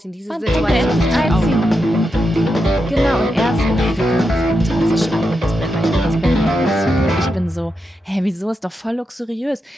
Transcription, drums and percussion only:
0.48 kick, crash
0.69 kick, crash
0.89 snare, crash
1.00 kick
1.09 crash
1.31 kick, crash
1.51 crash
1.71 snare, crash
1.93 crash
2.12 kick, crash
2.34 crash
2.55 snare, crash
2.66 kick
2.77 crash
2.96 kick, crash
3.18 crash
3.37 snare, crash
3.58 kick, crash
3.78 kick, crash
3.98 crash
4.19 snare, crash
4.30 kick
4.40 crash
4.60 kick, crash
4.81 crash
5.01 snare, crash
5.23 crash
5.43 kick, crash
5.65 crash
5.84 snare, crash
5.95 kick
6.06 crash
6.26 kick, crash
6.47 crash
6.67 snare
6.88 mid tom
6.98 floor tom
7.08 snare

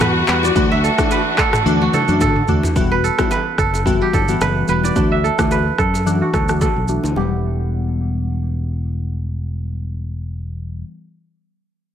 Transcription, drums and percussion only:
0.01 cross-stick, mid tom, high bongo, shaker
0.27 clap, shaker
0.43 low bongo, shaker
0.56 kick, low conga, shaker
0.84 shaker
0.98 kick, cross-stick, low bongo, shaker
1.11 high bongo, shaker
1.38 kick, cross-stick, clap, shaker
1.53 cross-stick, mid tom, high bongo, shaker
1.66 high tom, low conga, shaker
1.93 mid tom, low bongo, low conga, shaker
2.08 shaker
2.21 kick, mid tom, high bongo, shaker
2.36 mid tom
2.48 floor tom, shaker
2.63 floor tom, low bongo, shaker
2.76 kick, low conga, shaker
3.05 shaker
3.19 kick, cross-stick, low bongo, shaker
3.31 high bongo, shaker
3.58 kick, cross-stick, shaker
3.74 high bongo, shaker
3.86 kick, low conga, shaker
4.13 kick, low bongo, low conga, shaker
4.28 shaker
4.41 cross-stick, high bongo, shaker
4.68 shaker
4.83 low bongo, shaker
4.96 kick, low conga, shaker
5.25 shaker
5.39 kick, cross-stick, low bongo, shaker
5.51 high bongo, shaker
5.78 kick, cross-stick, shaker
5.94 high bongo, shaker
6.07 low conga, shaker
6.34 kick, cross-stick, low bongo, low conga, shaker
6.48 cross-stick, shaker
6.61 kick, high bongo, shaker
6.88 shaker
7.04 low bongo, shaker
7.16 low conga

